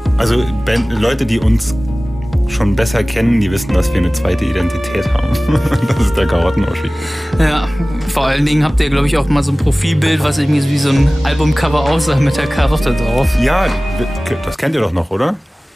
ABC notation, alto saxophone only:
X:1
M:4/4
L:1/8
Q:"Swing 16ths" 1/4=66
K:Gdor
V:1 name="Alto saxophone"
^G3 z4 z | c d3 B3 A- | A3 z4 z | [K:Clyd] z2 c d _e3 d |]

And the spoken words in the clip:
also Band, Leute, die uns schon besser kennen, die wissen, dass wir eine zweite Identität haben. das ist der Karottenoschi. Ja, vor allen Dingen habt ihr, glaube ich, auch mal so ein Profilbild, was irgendwie so wie so ein Albumcover aussah mit der Karotte drauf. Ja, das kennt ihr doch noch, oder?